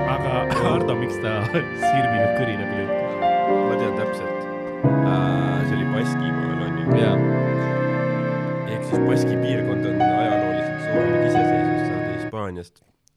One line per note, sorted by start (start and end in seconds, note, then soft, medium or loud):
0.00 0.70 D2 soft
0.00 0.70 D3 soft
0.00 0.69 F#3 medium
0.00 0.71 F#3 soft
0.00 0.68 C4 medium
0.00 0.72 C4 soft
0.00 0.70 F4 medium
0.00 0.70 F4 soft
0.00 0.69 A#4 medium
0.00 0.72 A#4 medium
0.00 0.33 C5 medium
0.00 0.55 D5 soft
0.00 0.69 D5 medium
0.00 0.34 F5 soft
0.33 0.89 C5 soft
0.63 4.80 G2 soft
0.63 3.45 G3 soft
0.69 4.80 F3 medium
0.69 4.83 A#3 soft
0.69 4.80 A#3 medium
0.69 4.80 D4 medium
0.69 4.84 F4 soft
0.69 2.77 D5 medium
0.73 4.81 G4 medium
0.73 4.86 A4 soft
1.82 2.12 F5 medium
2.17 2.78 D5 medium
2.79 4.83 C5 medium
2.87 3.16 D5 medium
3.22 3.73 F5 medium
3.47 4.84 G3 soft
3.47 4.84 D4 soft
3.47 4.85 G4 soft
4.83 6.88 C#3 medium
4.83 8.90 E3 medium
4.83 6.89 G#3 soft
4.83 6.89 D#4 soft
4.83 6.88 E4 soft
4.83 6.89 B4 medium
4.83 6.88 C#5 medium
4.87 6.89 B3 medium
4.87 6.88 G#4 medium
6.87 8.91 C3 medium
6.87 8.92 G3 soft
6.87 8.90 A#3 medium
6.87 8.92 A#3 medium
6.87 8.93 D4 medium
6.87 8.91 D4 medium
6.87 8.93 E4 soft
6.87 8.91 A4 medium
6.87 8.91 C5 medium
6.91 8.94 A4 medium
8.92 12.32 B2 soft
8.92 12.32 D#3 medium
8.92 12.32 F#3 soft
8.92 12.32 C#4 soft
8.92 12.32 D#4 medium
8.92 10.93 D#4 soft
8.92 12.32 A#4 soft
8.92 12.32 C#5 medium
10.00 10.29 F#5 medium
10.32 10.92 D#5 medium
10.93 12.32 A#2 soft
10.93 12.32 F3 soft
10.93 12.32 D#4 soft
10.93 12.32 B4 medium
11.00 11.30 D#5 medium
11.35 11.66 F#5 medium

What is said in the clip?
aga Hardo, miks ta sirviga kõri läbi lõikas? ma tean täpselt. see oli Baskimaal, onju. Ehk siis Baski piirkond on ajalooliselt soovinud iseseisvust saada Hispaaniast.